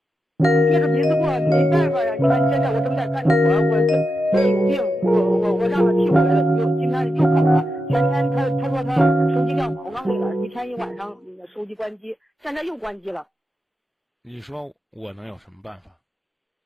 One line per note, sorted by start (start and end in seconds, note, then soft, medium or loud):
0.40 1.09 D#3 loud
0.40 1.10 C#4 medium
0.40 1.11 F#4 medium
0.44 0.99 A#4 medium
0.44 1.12 F5 loud
1.03 1.51 D#5 medium
1.47 1.63 D#3 medium
1.47 1.63 C#4 medium
1.47 1.64 F#4 medium
1.52 2.06 C#5 medium
1.52 1.65 F5 medium
1.69 1.84 D#3 medium
1.69 1.85 C#4 medium
1.69 1.86 F#4 medium
1.74 1.86 G#4 medium
2.19 2.88 C#3 medium
2.19 2.89 C#4 medium
2.19 2.90 B4 medium
2.24 2.31 E5 medium
2.30 2.94 F5 loud
3.25 3.95 D#3 loud
3.25 3.96 C#4 medium
3.25 3.97 F#4 medium
3.30 3.84 A#4 medium
3.30 3.97 F5 loud
3.89 4.33 D#5 medium
4.33 4.70 G3 medium
4.33 4.70 F#4 medium
4.33 4.71 A4 medium
4.37 4.72 B4 medium
4.37 4.92 C#5 medium
5.03 5.52 F#3 medium
5.03 5.53 F4 medium
5.03 5.54 G#4 medium
5.08 5.54 A#4 loud
5.76 6.03 F#3 medium
5.76 6.04 F4 medium
5.76 6.05 G#4 medium
5.80 6.06 A#4 medium
6.11 6.81 D#3 loud
6.11 6.82 C#4 loud
6.11 6.82 F#4 loud
6.16 6.83 F5 loud
7.20 7.35 D#3 loud
7.20 7.36 C#4 medium
7.20 7.36 F#4 medium
7.25 7.37 F5 medium
7.42 7.56 D#3 medium
7.42 7.57 C#4 medium
7.42 7.58 F#4 medium
7.47 7.58 F#5 medium
7.90 8.59 C#3 loud
7.90 8.60 C#4 medium
7.90 8.61 B4 medium
7.95 8.62 F5 loud
8.96 9.66 D#3 loud
8.96 9.67 C#4 loud
8.96 9.68 F#4 loud
9.01 9.69 F5 loud
10.05 10.42 G3 medium
10.05 10.42 F#4 medium
10.05 10.43 A4 medium
10.10 10.44 B4 medium
10.77 11.25 F#3 medium
10.77 11.26 F4 medium
10.77 11.27 G#4 medium
10.82 11.27 A#4 loud
11.48 11.75 F#3 medium
11.48 11.76 F4 medium
11.48 11.77 G#4 medium
11.53 11.77 C#5 medium